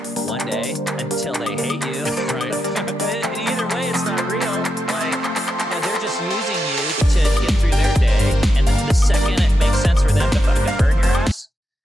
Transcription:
Already playing: analog synth pad D3 G3 A#3 G4 A#4, supersaw synth G3 A#3 D4 A#4 D5, riser
0.04 open hi-hat
0.16 supersaw synth G3 A#3 D4 A#4 G5, open hi-hat
0.28 supersaw synth G3 A#3 D4 A#4 G5, closed hi-hat
0.40 clap, closed hi-hat
0.52 supersaw synth G3 A#3 D4 A#4 C5, closed hi-hat
0.63 open hi-hat
0.75 closed hi-hat
0.87 clap, closed hi-hat
0.99 closed hi-hat
1.11 supersaw synth G3 A#3 D4 A#4 F5, open hi-hat
1.23 closed hi-hat
1.34 clap, closed hi-hat
1.46 closed hi-hat, high woodblock
1.58 supersaw synth G3 A#3 D4 A#4 D5, open hi-hat
1.70 closed hi-hat, high woodblock
1.82 clap, closed hi-hat
1.94 open hi-hat
2.05 supersaw synth G3 A#3 D4 A#4 D5, open hi-hat
2.17 supersaw synth G3 A#3 D4 A#4 C5, closed hi-hat
2.29 clap, closed hi-hat
2.41 closed hi-hat, high woodblock
2.52 supersaw synth G3 A#3 D4 A#4 D5, open hi-hat
2.64 supersaw synth G3 A#3 D4 A#4 D5, closed hi-hat
2.76 clap, closed hi-hat
2.88 closed hi-hat
3.00 supersaw synth G3 A#3 D4 A#4 D5, open hi-hat
3.12 closed hi-hat
3.23 analog synth pad C3 F3 A3 F4 A4, supersaw synth F3 A3 C4 A4 C5, clap, closed hi-hat
3.35 closed hi-hat
3.47 supersaw synth F3 A3 C4 A4 C5, clap, open hi-hat
3.59 closed hi-hat, high woodblock
3.71 clap, closed hi-hat
3.82 open hi-hat
3.94 supersaw synth F3 A3 C4 A4 D#5, clap, open hi-hat
4.06 supersaw synth F3 A3 C4 A4 D#5, closed hi-hat
4.18 supersaw synth F3 A3 C4 A4 C5, clap, closed hi-hat
4.30 closed hi-hat
4.41 supersaw synth F3 A3 C4 A4 C5, clap, open hi-hat
4.53 closed hi-hat
4.65 clap, closed hi-hat
4.77 closed hi-hat
4.89 supersaw synth F3 A3 C4 A4 D#5, clap, open hi-hat
5.00 supersaw synth F3 A3 C4 A4 D#5, closed hi-hat
5.12 supersaw synth F3 A3 C4 A4 C5, clap, closed hi-hat
5.24 clap, closed hi-hat, high woodblock
5.36 supersaw synth F3 A3 C4 A4 C5, clap, open hi-hat
5.48 clap, closed hi-hat, high woodblock
5.60 supersaw synth F3 A3 C4 A4 C5, clap, closed hi-hat
5.71 clap, open hi-hat
5.83 supersaw synth F3 A3 C4 A4 C5, clap, open hi-hat
5.95 clap, closed hi-hat
6.07 supersaw synth F3 A3 C4 A4 C5, reverse cymbal
6.30 supersaw synth F3 A3 C4 A4 C5
6.54 supersaw synth F3 A3 C4 A4 C5
6.78 supersaw synth F3 A3 C4 A4 C5, snare
6.90 snare
7.01 detuned saw bass G1, analog synth pad D3 G3 A#3 G4 A#4, supersaw synth G3 A#3 D4 A#4 D5, grand piano D5, kick, closed hi-hat, crash, shaker
7.13 closed hi-hat
7.25 detuned saw bass G1, supersaw synth G3 A#3 D4 A#4 D5, grand piano D5, open hi-hat, shaker
7.37 closed hi-hat, high woodblock, shaker
7.48 detuned saw bass G2, kick, snare, closed hi-hat, shaker
7.60 closed hi-hat, shaker
7.72 detuned saw bass G1, supersaw synth G3 A#3 D4 A#4 G5, grand piano G5, open hi-hat, shaker
7.84 supersaw synth G3 A#3 D4 A#4 G5, grand piano G5, closed hi-hat, shaker
7.96 detuned saw bass G1, kick, closed hi-hat, shaker
8.07 supersaw synth G3 A#3 D4 A#4 C5, grand piano C5, closed hi-hat
8.19 detuned saw bass G2, open hi-hat, shaker
8.31 detuned saw bass G1, closed hi-hat, shaker
8.43 detuned saw bass G1, kick, snare, closed hi-hat, shaker
8.55 closed hi-hat, shaker
8.67 detuned saw bass G1, supersaw synth G3 A#3 D4 A#4 F5, grand piano F5, open hi-hat, shaker
8.78 closed hi-hat, shaker
8.90 detuned saw bass G1, analog synth pad F4, kick, closed hi-hat, shaker
9.02 closed hi-hat, high woodblock, shaker
9.14 detuned saw bass G1, supersaw synth G3 A#3 D4 A#4 D5, grand piano D5, open hi-hat, shaker
9.26 closed hi-hat, high woodblock, shaker
9.37 detuned saw bass G2, kick, snare, closed hi-hat, shaker
9.49 closed hi-hat, shaker
9.61 detuned saw bass G1, supersaw synth G3 A#3 D4 A#4 D5, grand piano D5, open hi-hat, shaker
9.73 supersaw synth G3 A#3 D4 A#4 C5, grand piano C5, closed hi-hat, shaker
9.85 detuned saw bass G1, kick, closed hi-hat, shaker
9.97 closed hi-hat, high woodblock
10.08 detuned saw bass G2, open hi-hat, shaker
10.20 detuned saw bass G1, supersaw synth G3 A#3 D4 A#4 C5, grand piano C5, closed hi-hat, shaker
10.32 detuned saw bass G1, kick, snare, closed hi-hat, shaker
10.44 supersaw synth G3 A#3 D4 A#4 C5, grand piano C5, closed hi-hat, shaker
10.56 detuned saw bass G1, open hi-hat, shaker
10.67 supersaw synth G3 A#3 D4 A#4 F5, grand piano F5, closed hi-hat, shaker
10.79 detuned saw bass F1, analog synth pad C3 F3 A3 F4 A4, supersaw synth F3 A3 C4 A4 C5, grand piano C5, kick, closed hi-hat, shaker
10.91 closed hi-hat
11.03 detuned saw bass F1, supersaw synth F3 A3 C4 A4 C5, grand piano C5, open hi-hat, shaker
11.15 closed hi-hat, high woodblock, shaker
11.27 detuned saw bass F2, kick, snare, closed hi-hat, shaker

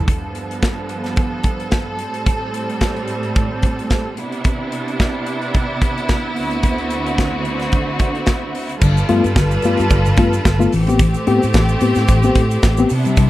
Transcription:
0.08 string section G2 F3 B3 A4, kick, closed hi-hat
0.35 closed hi-hat
0.51 closed hi-hat
0.62 kick, snare, closed hi-hat
0.89 closed hi-hat
1.04 snare, closed hi-hat
1.16 kick, closed hi-hat
1.43 kick, closed hi-hat
1.60 closed hi-hat
1.71 kick, snare, closed hi-hat
1.99 string section A2 G3 C4, closed hi-hat
2.14 closed hi-hat
2.26 kick, closed hi-hat
2.54 closed hi-hat
2.70 closed hi-hat
2.81 kick, snare, closed hi-hat
2.96 closed hi-hat
3.08 closed hi-hat
3.23 closed hi-hat
3.36 kick, closed hi-hat
3.62 kick, closed hi-hat
3.79 closed hi-hat
3.90 kick, snare, closed hi-hat
4.17 string section C3 B3 D4 E4, closed hi-hat
4.32 closed hi-hat
4.44 kick, closed hi-hat
4.72 closed hi-hat
4.88 closed hi-hat
5.00 kick, snare, closed hi-hat
5.26 closed hi-hat
5.42 closed hi-hat
5.54 kick, closed hi-hat
5.81 kick, closed hi-hat
5.98 closed hi-hat
6.09 kick, snare, closed hi-hat
6.36 string section D2 D3 C4 F#4, open hi-hat
6.51 closed hi-hat
6.63 kick, closed hi-hat
6.78 closed hi-hat
6.90 closed hi-hat
7.06 closed hi-hat
7.18 kick, snare, closed hi-hat
7.45 closed hi-hat
7.60 snare, closed hi-hat
7.72 kick, closed hi-hat
7.99 kick, closed hi-hat
8.15 closed hi-hat
8.26 kick, snare, closed hi-hat
8.55 open hi-hat
8.69 closed hi-hat
8.80 fingered electric bass G1, reed electric piano G2 D3, string section G3 F4 A4 B4, kick, crash, shaker
8.97 shaker
9.09 fingered electric bass G2, reed electric piano A3 B3 F4, closed hi-hat
9.24 fingered electric bass G2, reed electric piano B3 F4, closed hi-hat, shaker
9.36 fingered electric bass G1, reed electric piano G2 D3, kick, snare, shaker
9.51 closed hi-hat, shaker
9.62 fingered electric bass G2, reed electric piano A3 B3 F4, closed hi-hat, shaker
9.77 fingered electric bass G2, reed electric piano B3 F4, closed hi-hat, shaker
9.90 fingered electric bass G1, reed electric piano B3 F4, kick, closed hi-hat, shaker
10.05 reed electric piano G2 D3, closed hi-hat, shaker
10.17 fingered electric bass G2, reed electric piano A3 B3 F4, kick, closed hi-hat
10.33 closed hi-hat, shaker
10.45 fingered electric bass G1, kick, snare, shaker
10.59 reed electric piano A3 B3 F4, shaker
10.72 fingered electric bass A1, reed electric piano A2 E3, string section A3 C4 G4, open hi-hat, shaker
10.87 reed electric piano B3 C4 G4, closed hi-hat, shaker
10.99 reed electric piano A2 E3, kick, closed hi-hat, shaker
11.14 closed hi-hat, shaker
11.27 fingered electric bass A2, reed electric piano B3 C4 G4, closed hi-hat
11.42 fingered electric bass A2, reed electric piano C4 G4, closed hi-hat, shaker
11.54 fingered electric bass A1, reed electric piano A2 E3, kick, snare, shaker
11.69 shaker
11.80 fingered electric bass A2, reed electric piano B3 C4 G4, closed hi-hat, shaker
11.95 fingered electric bass A2, reed electric piano C4 G4, snare, closed hi-hat, shaker
12.08 fingered electric bass A1, reed electric piano A2 E3, kick, closed hi-hat, shaker
12.23 reed electric piano B3 C4 G4, shaker
12.35 fingered electric bass A2, reed electric piano C4 G4, kick, closed hi-hat
12.51 closed hi-hat, shaker
12.63 fingered electric bass A1, kick, snare, shaker
12.77 reed electric piano B3 C4 G4, shaker
12.89 string section C3 B3 D4 E4, fingered electric bass C3, open hi-hat, shaker
13.05 reed electric piano C3 G3, closed hi-hat, shaker
13.17 reed electric piano C3 G3, kick, closed hi-hat, shaker

